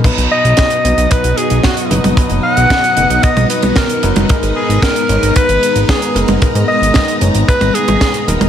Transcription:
<<
  \new Staff \with { instrumentName = "Alto saxophone" } { \time 4/4 \key b \major \tempo 4 = 113 r8 dis''4. b'8 gis'8 fis'8. r16 | r8 fis''4. dis''8 b'8 ais'8. r16 | r8 gis'8 ais'4 b'4 gis'8. r16 | r8 dis''4 r8 b'8 gis'4 r8 | }
  \new Staff \with { instrumentName = "String machine" } { \time 4/4 \key b \major << { <fis dis''>1~ | <fis dis''>1 | <gis ais''>1~ | <gis ais''>1 | } \\ { <b dis'>1~ | <b dis'>1~ | <b dis'>1~ | <b dis'>1 | } >> }
  \new Staff \with { instrumentName = "Grand piano" } { \time 4/4 \key b \major <b, fis b dis' b'>4. <b, fis b dis' dis''>2 <b, fis b dis' b'>8 | <b, fis b dis' b'>4. <b, fis b dis' dis''>2 <fis b dis' b'>8 | <gis, gis b dis' ais'>4. <gis, gis b dis' cis''>2 <gis, gis b dis' ais'>8 | <gis, gis b dis' ais'>4. <gis, gis b dis' cis''>2 <gis b dis' ais'>8 | }
  \new Staff \with { instrumentName = "Analog synth bass" } { \clef bass \time 4/4 \key b \major r16 b,,16 r16 b,,16 r8 b,,16 b,,16 r16 b,,16 r16 b,,16 r8 fis,,16 fis,,16 | r16 fis,,16 r16 b,,16 r8 fis,,16 b,,16 r16 b,,16 r16 b,,16 r8 fis,,16 fis,,16 | r16 gis,,16 r16 gis,,16 r8 gis,,16 gis,,16 r16 gis,,16 r16 gis,,16 r8 fis,,16 fis,,16 | r16 gis,16 r16 gis,,16 r8 fis,,16 gis,,16 r16 gis,,16 r16 gis,,16 r8 dis,,16 dis,,16 | }
  \new DrumStaff \with { instrumentName = "Drums" } \drummode { \time 4/4 <cymc hh bd>16 hh8 hh16 <hh bd sn>16 hh16 hh16 hh16 <hh bd>16 hh16 hh16 hh16 <hh bd sn>16 hh16 hh16 <hh tommh>16 | <hh bd>16 hh8 hh16 <hh bd sn>16 hh16 hh16 hh16 <hh bd>16 <hh tommh>16 hh16 <hh tommh>16 <hh bd sn>16 hh16 hh16 <hh tommh>16 | <hh bd>16 hh8 hh16 <hh bd sn>16 hh16 hh16 hh16 <hh bd>16 hh16 hh16 hh16 <hh bd sn>16 hh16 hh16 <hh tommh>16 | <hh bd>16 hh8 hh16 <hh bd sn>16 hh16 hh16 hh16 <hh bd>16 <hh tommh>16 hh16 <hh tommh>16 <hh bd sn>16 hh16 hh16 <hh tommh>16 | }
>>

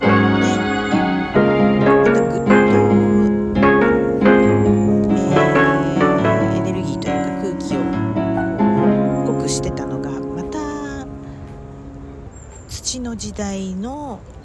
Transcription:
<<
  \new Staff \with { instrumentName = "String section" } { \time 4/4 \key des \major \tempo 4 = 137 << { <aes' ges''>2. <bes' f''>4 | r1 | r1 | r1 |
r1 | r1 | r1 | } \\ { des'1 | r1 | r1 | r1 |
r1 | r1 | r1 | } >> }
  \new Staff \with { instrumentName = "Grand piano" } { \time 4/4 \key des \major << { r2. ees''4 | r1 | r1 | r1 |
r2 r8 e''8 fis''8 a''8 | r1 | r1 | } \\ { <aes ees' ges' bes' des''>2. <des f' aes' bes'>4 | <des f' aes' c'' ees''>1~ | <des f' aes' c'' ees''>2. <des aes' c'' ees''>4 | <d fis' a' cis'' e''>1~ |
<d fis' a' cis'' e''>1 | <des f' aes' c'' ees''>1~ | <des f' aes' c'' ees''>1 | } >> }
  \new Staff \with { instrumentName = "Steel pan" } { \time 4/4 \key des \major des''4 r2. | <des' f' aes' des''>8 <bes bes'>4 <c' f' aes' c''>8 <aes des' f' aes'>4. r8 | <des' f' aes' des''>8 <bes bes'>4 <c' f' aes' c''>8 <aes des' f' aes'>4. r8 | <e' a' cis'' e''>8 <cis' fis' a' cis''>4 <d' fis' a' d''>8 <e' a' cis'' e''>4. r8 |
r1 | r1 | r1 | }
  \new Staff \with { instrumentName = "Nylon-string guitar" } { \time 4/4 \key des \major << { <ges des' ees'>4. r8 <ges des' ees'>8 r8 <aes bes f'>8 <aes c' f'>8~ | <aes c' f'>4 r8 <aes c' f'>4 <aes f'>4. | <aes c' f'>4. <aes c' f'>4 <aes f'>4 <ges des' fes'>8~ | <ges des' fes'>4. <fis cis' e'>4 <fis cis' e'>4. |
<fis cis' e'>4. <fis cis' e'>4 <fis cis' e'>4 <aes c' f'>8~ | <aes c' f'>4 r2. | r1 | } \\ { aes,2 ees4 r4 | des2 aes,2 | des2 aes,2 | d2 a,2 |
d2 a,2 | <des aes c' f'>1~ | <des aes c' f'>1 | } >> }
>>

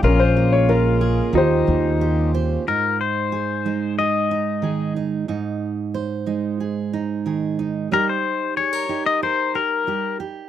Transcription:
<<
  \new Staff \with { instrumentName = "Pedal steel guitar" } { \time 4/4 \key aes \major \tempo 4 = 92 f'2 ees'4. r8 | bes'8 c''4. ees''4. r8 | r1 | bes'16 c''8. des''8. ees''16 c''8 bes'4 r8 | }
  \new Staff \with { instrumentName = "Upright piano" } { \time 4/4 \key aes \major << { bes'16 c''8 des''16 bes'4 c''4. r8 | r1 | r1 | r1 | } \\ { des'2 g'2 | r1 | r1 | r1 | } >> }
  \new Staff \with { instrumentName = "Felt piano" } { \time 4/4 \key aes \major r2 f'2~ | f'8 r2. r8 | r1 | r1 | }
  \new Staff \with { instrumentName = "Steel-string acoustic guitar" } { \time 4/4 \key aes \major << { r4 f'8 aes'8 r4 g'8 c''8 | ees'4 aes'8 ees'8 aes'8 ees'8 aes'8 ees'8 | ees'4 c''8 ees'8 aes'8 ees'8 aes'8 ees'8 | <ees' g'>4 aes'16 bes'16 g'8 bes'8 g'8 g'8 g'8 | } \\ { bes,8 bes4. ees8 bes4. | aes,4. aes4. ees4 | aes,4. aes4. ees4 | g4. ees'4. g4 | } >> }
  \new Staff \with { instrumentName = "Harmonium" } { \time 4/4 \key aes \major f'1 | r1 | r1 | r1 | }
  \new Staff \with { instrumentName = "Harmonium" } { \clef bass \time 4/4 \key aes \major <des aes bes>2 <des g c'>2 | r1 | r1 | r1 | }
  \new Staff \with { instrumentName = "Upright bass" } { \clef bass \time 4/4 \key aes \major bes,,2 ees,8 ees,4. | r1 | r1 | r1 | }
>>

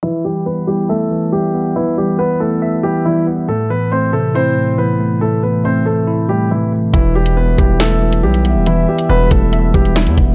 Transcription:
<<
  \new Staff \with { instrumentName = "French horn section" } { \time 4/4 \key e \minor \tempo 4 = 139 r1 | r1 | r1 | r1 |
<b g' e''>1~ | <b g' e''>1 | }
  \new Staff \with { instrumentName = "Grand piano" } { \time 4/4 \key e \minor <e e'>8 <g g'>8 <b b'>8 <g g'>8 <a a'>4 <g g'>4 | <e e'>8 <g g'>8 <b b'>8 <a a'>4 <g g'>8 <e e'>8 r8 | <a a'>8 <b b'>8 <c' c''>8 <a a'>8 <c' c''>4 <b b'>4 | <a a'>8 <b b'>8 <c' c''>8 <a a'>4 <g g'>8 <e e'>8 r8 |
<e e'>8 <g g'>8 <b b'>8 <g g'>8 <a a'>4 <g g'>4 | <e e'>8 <g g'>8 <b b'>8 <a a'>4 <g g'>8 <e e'>8 r8 | }
  \new Staff \with { instrumentName = "Tine electric piano" } { \clef bass \time 4/4 \key e \minor e8 g8 b8 e'8 e''8 e8 g8 b8 | e8 g8 b8 e'8 e''8 e8 g8 b8 | a,8 e8 a8 c8 e'8 a,8 e8 a8 | a,8 e8 a8 c'8 e'8 a,8 e8 a8 |
e8 g8 b8 e'8 e''8 e8 g8 b8 | e8 g8 b8 e'8 e''8 e8 g8 b8 | }
  \new Staff \with { instrumentName = "808-style bass" } { \clef bass \time 4/4 \key e \minor r1 | r1 | r1 | r1 |
e,,4. e,,4. b,,8. e,,16~ | e,,8 r8 e,,8 e,,4 e,,8. e,16 e,,8 | }
  \new DrumStaff \with { instrumentName = "Drums" } \drummode { \time 4/4 r4 r4 r4 r4 | r4 r4 r4 r4 | r4 r4 r4 r4 | r4 r4 r4 r4 |
<hh bd>8. hh16 r8 <hh bd>8 <hh sn>8. hh16 r16 hh16 hh8 | hh8. hh16 r8 <hh bd>8 hh8 bd16 hh16 sn16 hh16 <hh bd>8 | }
>>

